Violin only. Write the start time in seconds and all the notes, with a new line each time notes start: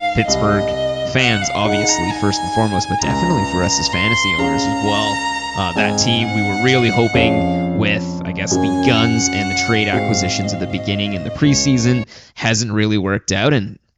Already playing: F5
0.26 D#5
1.19 F#5
1.41 F5
1.65 F#5
1.89 A#5
2.10 G#5
3.01 A#5
3.93 C6
4.38 A#5
5.76 G#5
6.22 F#5
7.14 F5
8.51 G#5
8.96 F#5
9.93 F5
10.43 D#5
10.52 F5
10.60 D#5
10.69 F5
10.78 D#5
10.86 F5
10.95 D#5
11.05 F5
11.13 D#5
11.46 C#5